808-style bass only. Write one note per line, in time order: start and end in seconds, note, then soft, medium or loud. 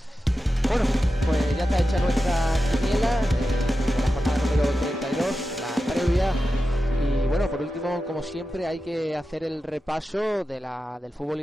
0.45 1.20 E1 loud
1.22 1.96 B1 medium
1.98 2.53 E1 loud
2.54 2.72 E1 medium
2.73 2.91 E1 medium
2.92 3.48 D1 loud
3.49 4.24 E1 loud
4.25 4.81 B1 medium
6.15 7.44 E1 loud